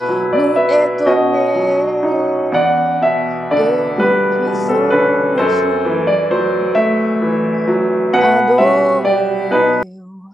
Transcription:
0, 0, Header, 1, 2, 480
1, 0, Start_track
1, 0, Key_signature, 1, "minor"
1, 0, Tempo, 969305
1, 1257, Time_signature, 6, 3, 24, 8
1, 2213, Tempo, 917431
1, 5017, End_track
2, 0, Start_track
2, 0, Title_t, "Grand piano"
2, 0, Program_c, 0, 0
2, 0, Control_c, 0, 64, 127
2, 0, Note_on_c, 0, 47, 48
2, 0, Note_on_c, 0, 64, 52
2, 0, Note_on_c, 0, 71, 70
2, 42, Note_on_c, 0, 54, 38
2, 147, Note_off_c, 0, 71, 0
2, 162, Note_on_c, 0, 74, 49
2, 277, Note_on_c, 0, 76, 58
2, 278, Note_on_c, 0, 59, 38
2, 288, Note_off_c, 0, 74, 0
2, 504, Note_off_c, 0, 47, 0
2, 506, Note_off_c, 0, 76, 0
2, 509, Note_off_c, 0, 64, 0
2, 510, Note_off_c, 0, 54, 0
2, 516, Note_off_c, 0, 59, 0
2, 524, Note_on_c, 0, 47, 47
2, 528, Note_on_c, 0, 75, 58
2, 530, Note_on_c, 0, 66, 44
2, 535, Control_c, 0, 64, 0
2, 635, Control_c, 0, 64, 127
2, 766, Note_on_c, 0, 54, 35
2, 1005, Note_on_c, 0, 63, 39
2, 1055, Note_off_c, 0, 75, 0
2, 1235, Note_off_c, 0, 47, 0
2, 1238, Note_off_c, 0, 66, 0
2, 1240, Note_off_c, 0, 54, 0
2, 1245, Note_off_c, 0, 63, 0
2, 1247, Note_on_c, 0, 40, 49
2, 1259, Note_on_c, 0, 78, 65
2, 1261, Note_on_c, 0, 74, 49
2, 1264, Control_c, 0, 64, 0
2, 1342, Control_c, 0, 64, 127
2, 1493, Note_on_c, 0, 47, 35
2, 1498, Note_on_c, 0, 76, 59
2, 1507, Note_off_c, 0, 78, 0
2, 1722, Note_off_c, 0, 76, 0
2, 1731, Note_off_c, 0, 74, 0
2, 1738, Note_on_c, 0, 74, 58
2, 1740, Note_on_c, 0, 50, 36
2, 1970, Note_on_c, 0, 55, 41
2, 1979, Note_on_c, 0, 71, 62
2, 1984, Note_off_c, 0, 74, 0
2, 2203, Note_off_c, 0, 47, 0
2, 2210, Note_on_c, 0, 47, 36
2, 2326, Note_on_c, 0, 69, 47
2, 2348, Note_off_c, 0, 71, 0
2, 2441, Note_on_c, 0, 71, 60
2, 2446, Note_off_c, 0, 50, 0
2, 2454, Note_on_c, 0, 50, 42
2, 2457, Note_off_c, 0, 69, 0
2, 2673, Note_off_c, 0, 40, 0
2, 2675, Note_off_c, 0, 55, 0
2, 2684, Note_off_c, 0, 47, 0
2, 2688, Note_on_c, 0, 72, 68
2, 2690, Note_off_c, 0, 50, 0
2, 2694, Note_on_c, 0, 42, 56
2, 2697, Note_on_c, 0, 69, 52
2, 2699, Note_off_c, 0, 71, 0
2, 2705, Control_c, 0, 64, 0
2, 2814, Control_c, 0, 64, 127
2, 2936, Note_on_c, 0, 52, 44
2, 3052, Note_on_c, 0, 74, 58
2, 3064, Note_off_c, 0, 72, 0
2, 3166, Note_off_c, 0, 74, 0
2, 3176, Note_on_c, 0, 54, 38
2, 3176, Note_on_c, 0, 72, 64
2, 3393, Note_off_c, 0, 69, 0
2, 3406, Note_on_c, 0, 76, 64
2, 3408, Note_on_c, 0, 57, 46
2, 3422, Note_off_c, 0, 72, 0
2, 3642, Note_off_c, 0, 52, 0
2, 3649, Note_on_c, 0, 52, 39
2, 3883, Note_off_c, 0, 54, 0
2, 3891, Note_on_c, 0, 54, 51
2, 3926, Note_off_c, 0, 76, 0
2, 4107, Note_off_c, 0, 57, 0
2, 4108, Note_off_c, 0, 42, 0
2, 4116, Note_off_c, 0, 52, 0
2, 4124, Note_off_c, 0, 54, 0
2, 4131, Note_on_c, 0, 47, 62
2, 4131, Note_on_c, 0, 78, 81
2, 4138, Control_c, 0, 64, 0
2, 4141, Note_on_c, 0, 71, 58
2, 4234, Control_c, 0, 64, 127
2, 4365, Note_on_c, 0, 76, 71
2, 4368, Note_on_c, 0, 55, 49
2, 4379, Note_off_c, 0, 78, 0
2, 4608, Note_on_c, 0, 67, 47
2, 4608, Note_on_c, 0, 74, 69
2, 4616, Note_off_c, 0, 76, 0
2, 4830, Note_off_c, 0, 47, 0
2, 4835, Note_off_c, 0, 55, 0
2, 4835, Note_off_c, 0, 71, 0
2, 4843, Note_off_c, 0, 67, 0
2, 4850, Note_on_c, 0, 47, 56
2, 4853, Note_on_c, 0, 71, 67
2, 4857, Note_off_c, 0, 74, 0
2, 4858, Control_c, 0, 64, 0
2, 4860, Note_on_c, 0, 63, 48
2, 4951, Control_c, 0, 64, 127
2, 5017, Note_off_c, 0, 47, 0
2, 5017, Note_off_c, 0, 63, 0
2, 5017, Note_off_c, 0, 71, 0
2, 5017, End_track
0, 0, End_of_file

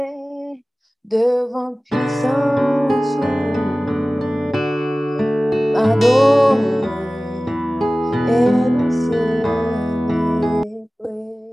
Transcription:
0, 0, Header, 1, 2, 480
1, 0, Start_track
1, 0, Tempo, 654308
1, 1406, Time_signature, 4, 2, 24, 8
1, 7800, End_track
2, 0, Start_track
2, 0, Title_t, "Steel-string acoustic guitar"
2, 0, Program_c, 0, 25
2, 1404, Note_on_c, 0, 47, 53
2, 1407, Note_on_c, 0, 50, 47
2, 1414, Note_on_c, 0, 59, 46
2, 1417, Note_on_c, 0, 62, 44
2, 1423, Note_on_c, 0, 66, 50
2, 1873, Note_off_c, 0, 50, 0
2, 1882, Note_on_c, 0, 50, 50
2, 1885, Note_off_c, 0, 47, 0
2, 2123, Note_off_c, 0, 66, 0
2, 2126, Note_on_c, 0, 68, 47
2, 2355, Note_off_c, 0, 62, 0
2, 2359, Note_on_c, 0, 42, 48
2, 2364, Note_on_c, 0, 62, 50
2, 2590, Note_off_c, 0, 59, 0
2, 2599, Note_on_c, 0, 59, 44
2, 2833, Note_off_c, 0, 50, 0
2, 2842, Note_on_c, 0, 50, 46
2, 3079, Note_off_c, 0, 62, 0
2, 3088, Note_on_c, 0, 62, 45
2, 3294, Note_off_c, 0, 42, 0
2, 3294, Note_off_c, 0, 59, 0
2, 3298, Note_off_c, 0, 68, 0
2, 3299, Note_off_c, 0, 62, 0
2, 3317, Note_off_c, 0, 50, 0
2, 3326, Note_on_c, 0, 50, 56
2, 3332, Note_on_c, 0, 66, 53
2, 3807, Note_on_c, 0, 57, 50
2, 4040, Note_off_c, 0, 66, 0
2, 4049, Note_on_c, 0, 66, 46
2, 4283, Note_off_c, 0, 66, 0
2, 4283, Note_on_c, 0, 45, 52
2, 4285, Note_on_c, 0, 64, 51
2, 4409, Note_off_c, 0, 64, 0
2, 4409, Note_on_c, 0, 66, 45
2, 4538, Note_on_c, 0, 61, 43
2, 4759, Note_off_c, 0, 57, 0
2, 4768, Note_on_c, 0, 57, 51
2, 4979, Note_off_c, 0, 57, 0
2, 4984, Note_off_c, 0, 61, 0
2, 5005, Note_off_c, 0, 45, 0
2, 5006, Note_on_c, 0, 40, 54
2, 5007, Note_off_c, 0, 50, 0
2, 5008, Note_off_c, 0, 66, 0
2, 5013, Note_on_c, 0, 59, 46
2, 5481, Note_on_c, 0, 52, 49
2, 5728, Note_on_c, 0, 68, 50
2, 5960, Note_on_c, 0, 47, 52
2, 5962, Note_off_c, 0, 59, 0
2, 5965, Note_on_c, 0, 59, 48
2, 6207, Note_on_c, 0, 56, 49
2, 6440, Note_off_c, 0, 52, 0
2, 6443, Note_off_c, 0, 47, 0
2, 6449, Note_on_c, 0, 52, 51
2, 6689, Note_off_c, 0, 59, 0
2, 6692, Note_on_c, 0, 59, 50
2, 6897, Note_off_c, 0, 56, 0
2, 6898, Note_off_c, 0, 68, 0
2, 6899, Note_off_c, 0, 52, 0
2, 6916, Note_off_c, 0, 40, 0
2, 6924, Note_on_c, 0, 40, 58
2, 6929, Note_off_c, 0, 59, 0
2, 6932, Note_on_c, 0, 59, 48
2, 7405, Note_on_c, 0, 52, 50
2, 7646, Note_on_c, 0, 68, 50
2, 7800, Note_off_c, 0, 40, 0
2, 7800, Note_off_c, 0, 52, 0
2, 7800, Note_off_c, 0, 59, 0
2, 7800, Note_off_c, 0, 68, 0
2, 7800, End_track
0, 0, End_of_file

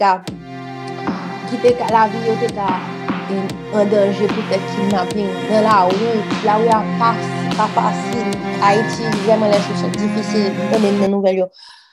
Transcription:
0, 0, Header, 1, 4, 480
1, 0, Start_track
1, 0, Key_signature, -4, "minor"
1, 0, Tempo, 402685
1, 328, Time_signature, 4, 2, 24, 8
1, 13192, End_track
2, 0, Start_track
2, 0, Title_t, "String section"
2, 0, Program_c, 0, 48
2, 327, Note_on_c, 0, 48, 66
2, 327, Note_on_c, 0, 53, 64
2, 327, Note_on_c, 0, 65, 64
2, 327, Note_on_c, 0, 67, 76
2, 4154, Note_off_c, 0, 67, 0
2, 4167, Note_on_c, 0, 70, 80
2, 7994, Note_off_c, 0, 70, 0
2, 8007, Note_on_c, 0, 67, 80
2, 11834, Note_off_c, 0, 67, 0
2, 11846, Note_on_c, 0, 72, 81
2, 13192, Note_off_c, 0, 48, 0
2, 13192, Note_off_c, 0, 53, 0
2, 13192, Note_off_c, 0, 65, 0
2, 13192, Note_off_c, 0, 72, 0
2, 13192, End_track
3, 0, Start_track
3, 0, Title_t, "Cello"
3, 0, Program_c, 1, 42
3, 8007, Note_on_c, 1, 53, 91
3, 8327, Note_off_c, 1, 53, 0
3, 8375, Note_on_c, 1, 53, 88
3, 8685, Note_off_c, 1, 53, 0
3, 8727, Note_on_c, 1, 53, 86
3, 9151, Note_off_c, 1, 53, 0
3, 9207, Note_on_c, 1, 53, 89
3, 9527, Note_off_c, 1, 53, 0
3, 9576, Note_on_c, 1, 55, 90
3, 9991, Note_off_c, 1, 55, 0
3, 10055, Note_on_c, 1, 55, 84
3, 10263, Note_off_c, 1, 55, 0
3, 10295, Note_on_c, 1, 51, 88
3, 10711, Note_off_c, 1, 51, 0
3, 10775, Note_on_c, 1, 51, 83
3, 10983, Note_off_c, 1, 51, 0
3, 11015, Note_on_c, 1, 53, 79
3, 11223, Note_off_c, 1, 53, 0
3, 11255, Note_on_c, 1, 53, 84
3, 11463, Note_off_c, 1, 53, 0
3, 11495, Note_on_c, 1, 53, 89
3, 11805, Note_off_c, 1, 53, 0
3, 11847, Note_on_c, 1, 56, 97
3, 12167, Note_off_c, 1, 56, 0
3, 12215, Note_on_c, 1, 56, 92
3, 12525, Note_off_c, 1, 56, 0
3, 12567, Note_on_c, 1, 56, 89
3, 12991, Note_off_c, 1, 56, 0
3, 13046, Note_on_c, 1, 56, 89
3, 13192, Note_off_c, 1, 56, 0
3, 13192, End_track
4, 0, Start_track
4, 0, Title_t, "Drums"
4, 327, Note_on_c, 9, 36, 103
4, 447, Note_off_c, 9, 36, 0
4, 1287, Note_on_c, 9, 38, 100
4, 1407, Note_off_c, 9, 38, 0
4, 2007, Note_on_c, 9, 36, 56
4, 2127, Note_off_c, 9, 36, 0
4, 2247, Note_on_c, 9, 36, 104
4, 2366, Note_off_c, 9, 36, 0
4, 2967, Note_on_c, 9, 36, 96
4, 3087, Note_off_c, 9, 36, 0
4, 3207, Note_on_c, 9, 38, 105
4, 3327, Note_off_c, 9, 38, 0
4, 3687, Note_on_c, 9, 38, 61
4, 3807, Note_off_c, 9, 38, 0
4, 4167, Note_on_c, 9, 36, 108
4, 4287, Note_off_c, 9, 36, 0
4, 5127, Note_on_c, 9, 38, 112
4, 5246, Note_off_c, 9, 38, 0
4, 5847, Note_on_c, 9, 36, 58
4, 5966, Note_off_c, 9, 36, 0
4, 6087, Note_on_c, 9, 36, 108
4, 6206, Note_off_c, 9, 36, 0
4, 6807, Note_on_c, 9, 36, 94
4, 6926, Note_off_c, 9, 36, 0
4, 7047, Note_on_c, 9, 38, 107
4, 7167, Note_off_c, 9, 38, 0
4, 7527, Note_on_c, 9, 38, 63
4, 7646, Note_off_c, 9, 38, 0
4, 8007, Note_on_c, 9, 36, 104
4, 8126, Note_off_c, 9, 36, 0
4, 8967, Note_on_c, 9, 38, 109
4, 9086, Note_off_c, 9, 38, 0
4, 9687, Note_on_c, 9, 36, 56
4, 9806, Note_off_c, 9, 36, 0
4, 9927, Note_on_c, 9, 36, 100
4, 10046, Note_off_c, 9, 36, 0
4, 10647, Note_on_c, 9, 36, 90
4, 10766, Note_off_c, 9, 36, 0
4, 10887, Note_on_c, 9, 38, 105
4, 11006, Note_off_c, 9, 38, 0
4, 11367, Note_on_c, 9, 38, 57
4, 11486, Note_off_c, 9, 38, 0
4, 11847, Note_on_c, 9, 36, 100
4, 11966, Note_off_c, 9, 36, 0
4, 12807, Note_on_c, 9, 38, 104
4, 12926, Note_off_c, 9, 38, 0
4, 13192, End_track
0, 0, End_of_file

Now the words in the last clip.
qui était la vie était en danger pour être kidnapping dans la rue. La rue n'est pas, pas facile. Haïti, vraiment, les choses sont difficiles. Entendez nos nouvelles.